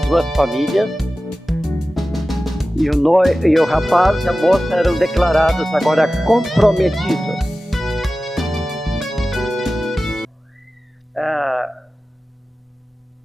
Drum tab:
HH |xxxxx-xxxxxx----|xxx-xxx-x-xxxxo-|xxxxx-xxxxxxx-o-|xxx-xxx-x-xxxxo-|
SD |----o-------oooo|-o--o-o-----o---|----o-------o---|----o-------o---|
BD |o-o---o--o------|o-o------o----o-|o-o------o----o-|o-o------o----o-|